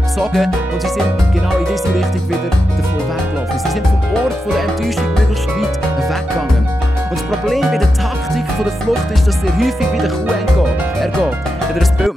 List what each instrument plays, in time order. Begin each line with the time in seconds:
Already playing: fingered electric bass C#2, nylon-string guitar C#3 C#4 E4 A#4
0.02 cavaquinho A#4 C#5 F#5, pandeiro, shaker
0.16 cavaquinho E4 A#4 C#5 F#5, pandeiro
0.32 fingered electric bass F#3, cavaquinho A#4 C#5 F#5, pandeiro, shaker
0.52 fingered electric bass B1, nylon-string guitar B3 D#4 F#4 A#4, cavaquinho D#4 A#4 B4 D#5, harp A#4, pandeiro, tamborim, shaker, surdo
0.69 cavaquinho A#4 B4 D#5, harp B4, pandeiro, shaker
0.84 harp C#5, muted cavaquinho stroke, pandeiro, tamborim
0.99 fingered electric bass F#2, nylon-string guitar D#4 F#4 A#4, cavaquinho A#4 B4 D#5, harp D#5, pandeiro, tamborim, shaker
1.18 fingered electric bass F#2, nylon-string guitar F#3, harp F5, pandeiro, shaker, surdo
1.36 nylon-string guitar D#4 F#4 A#4, cavaquinho A#4 B4 D#5, harp D#5, pandeiro, shaker
1.50 cavaquinho D#4 A#4 B4 D#5, harp C#5, pandeiro, tamborim, shaker, surdo
1.66 cavaquinho A#4 B4 D#5, harp B4, pandeiro, shaker
1.84 fingered electric bass F#2, nylon-string guitar B3 D#4 F#4 A#4, cavaquinho D#4 A#4 B4 D#5, harp A#4, pandeiro, shaker, surdo
2.01 cavaquinho A#4 B4 D#5, pandeiro, tamborim, shaker
2.16 muted cavaquinho stroke, pandeiro
2.31 fingered electric bass B2, nylon-string guitar D#4 F#4 A#4, cavaquinho A#4 B4 D#5, pandeiro, tamborim, shaker
2.51 fingered electric bass F#2, nylon-string guitar F#3, pandeiro, tamborim, shaker, surdo
2.68 nylon-string guitar D#4 F#4 A#4, cavaquinho A#4 B4 D#5, pandeiro, shaker
2.82 cavaquinho D#4 A#4 B4 D#5, pandeiro, shaker
2.98 fingered electric bass B2, nylon-string guitar D#4 G#4 C5, cavaquinho A#4 B4 D#5, pandeiro, shaker
3.17 fingered electric bass F1, nylon-string guitar F3, cavaquinho D#4 G#4 C5 F5, pandeiro, tamborim, shaker, surdo
3.34 cavaquinho G#4 C5 F5, harp F5, pandeiro, shaker
3.49 harp G5, muted cavaquinho stroke, pandeiro, tamborim
3.64 fingered electric bass C2, nylon-string guitar D#4 G#4 C5, cavaquinho G#4 C5 F5, harp G#5, pandeiro, tamborim, shaker
3.84 fingered electric bass F1, nylon-string guitar C3, harp G5, pandeiro, shaker, surdo
4.00 nylon-string guitar D#4 G#4 C5, cavaquinho G#4 C5 F5, harp F5, pandeiro, shaker
4.15 cavaquinho D#4 G#4 C5 F5, harp D#5, pandeiro, tamborim
4.30 cavaquinho G#4 C5 F5, harp D5, pandeiro, shaker
4.49 fingered electric bass E1, nylon-string guitar E3 D4 G#4 C#5, cavaquinho D4 G#4 B4 E5, harp C#5, pandeiro, shaker, surdo
4.67 harp E4, cavaquinho G#4 B4 E5, pandeiro, tamborim, shaker
4.81 harp G#4, muted cavaquinho stroke, pandeiro, shaker
4.96 fingered electric bass E2, nylon-string guitar D4 G#4 C#5, cavaquinho G#4 B4 E5, harp B4, pandeiro, tamborim, shaker
5.16 fingered electric bass B1, nylon-string guitar B2, harp A#4, pandeiro, tamborim, shaker, surdo
5.33 nylon-string guitar D4 G#4 C#5, cavaquinho G#4 B4 E5, harp B4, pandeiro, shaker
5.46 cavaquinho D4 G#4 B4 E5, harp C#5, pandeiro, shaker
5.62 fingered electric bass C#2, nylon-string guitar C#4 F#4 A#4, cavaquinho G#4 B4 E5, harp D5, pandeiro, shaker
5.81 fingered electric bass D#2, nylon-string guitar D#3, cavaquinho D#4 A#4 C#5 F#5, harp C#5, pandeiro, tamborim, shaker, surdo
5.99 harp A#4, cavaquinho A#4 C#5 F#5, pandeiro, shaker
6.13 muted cavaquinho stroke, pandeiro, tamborim
6.28 fingered electric bass A#1, nylon-string guitar C#4 F#4 A#4, cavaquinho A#4 C#5 F#5, pandeiro, tamborim, shaker
6.48 fingered electric bass A#1, nylon-string guitar A#2, pandeiro, shaker, surdo
6.65 cavaquinho A#4 C#5 F#5, pandeiro, shaker
6.79 nylon-string guitar C#4 F#4 A#4, cavaquinho D#4 A#4 C#5 F#5, pandeiro, tamborim, surdo
6.95 cavaquinho A#4 C#5 F#5, pandeiro, shaker
7.15 fingered electric bass A#1, nylon-string guitar D#3 C#4 F#4 A#4, cavaquinho D#4 A#4 C#5 F#5, pandeiro, shaker, surdo
7.32 cavaquinho A#4 C#5 F#5, harp D#5, pandeiro, tamborim, shaker
7.46 harp C#5, muted cavaquinho stroke, pandeiro, shaker
7.61 fingered electric bass D#3, nylon-string guitar C#4 F#4 A#4, cavaquinho A#4 C#5 F#5, harp F#5, pandeiro, tamborim, shaker
7.81 fingered electric bass A#1, nylon-string guitar A#2, pandeiro, tamborim, shaker, surdo
7.98 cavaquinho A#4 C#5 F#5, pandeiro, shaker
8.12 nylon-string guitar C#4 F#4 A#4, cavaquinho D#4 A#4 C#5 F#5, pandeiro, shaker
8.27 fingered electric bass D#3, cavaquinho A#4 C#5 F#5, pandeiro, shaker
8.46 fingered electric bass G#1, nylon-string guitar G#2 F#3 C4 D#4, cavaquinho F#4 G#4 C5 D#5, pandeiro, tamborim, shaker, surdo
8.64 cavaquinho G#4 C5 D#5, pandeiro, shaker
8.77 muted cavaquinho stroke, pandeiro, tamborim
8.93 fingered electric bass D#2, nylon-string guitar F#3 C4, cavaquinho G#4 C5 D#5, pandeiro, tamborim, shaker
8.97 nylon-string guitar D#4
9.15 fingered electric bass D#2, nylon-string guitar D#3, pandeiro, shaker, surdo
9.30 nylon-string guitar F#3 C4 D#4, cavaquinho G#4 C5 D#5, pandeiro, shaker
9.45 cavaquinho F#4 G#4 C5 D#5, pandeiro, tamborim, surdo
9.60 cavaquinho G#4 C5 D#5, harp B4, pandeiro, shaker
9.80 fingered electric bass D#2, nylon-string guitar G#2 F#3 C4 D#4, cavaquinho F#4 G#4 C5 D#5, harp C5, pandeiro, shaker, surdo
9.97 harp D#4, cavaquinho G#4 C5 D#5, pandeiro, tamborim, shaker
10.11 harp F#4, muted cavaquinho stroke, pandeiro
10.26 fingered electric bass G#2, nylon-string guitar F#3 C4 D#4, cavaquinho G#4 C5 D#5, harp A#4, pandeiro, tamborim, shaker
10.47 fingered electric bass D#2, nylon-string guitar D#3, harp C5, pandeiro, tamborim, shaker, surdo
10.64 nylon-string guitar F#3 C4 D#4, cavaquinho G#4 C5 D#5, harp D#5, pandeiro, shaker
10.77 cavaquinho F#4 G#4 C5 D#5, harp F5, pandeiro
10.93 fingered electric bass G#2, nylon-string guitar F3 A#3 D#4, cavaquinho G#4 C5 D#5, harp D5, pandeiro, shaker
11.11 fingered electric bass C#2, nylon-string guitar C#3, cavaquinho F4 A#4 C#5 F5, harp D#5, pandeiro, tamborim, shaker, surdo
11.30 cavaquinho A#4 C#5 F5, harp F5, pandeiro, shaker
11.44 nylon-string guitar F3 A#3 D#4, harp D#5, muted cavaquinho stroke, pandeiro, tamborim, shaker
11.59 fingered electric bass G#1, cavaquinho A#4 C#5 F5, harp E5, pandeiro, tamborim, shaker
11.79 fingered electric bass G#1, nylon-string guitar G#2, harp F5, pandeiro, shaker, surdo
11.96 nylon-string guitar F3 A#3 D#4, cavaquinho A#4 C#5 F5, harp F#5, pandeiro, shaker